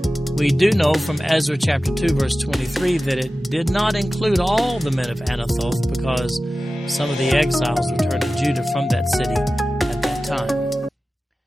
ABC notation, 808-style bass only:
X:1
M:4/4
L:1/16
Q:1/4=132
K:Fphr
V:1 name="808-style bass" clef=bass
F,,,4 F,,2 F,,4- F,, z3 F,,2 | G,,,2 G,,, D,,3 G,,,6- G,,, F,,,3 | F,,,4 E,,, F,,, F,,,4- F,,, A,,,3/2 F,,,3/2 F,,,2 | B,,,2 B,, B,,,4- B,,, z8 |
F,,,4 F,,2 F,,4- F,, z3 F,,2 | G,,,2 G,,, D,,3 G,,,6- G,,, F,,,3 |]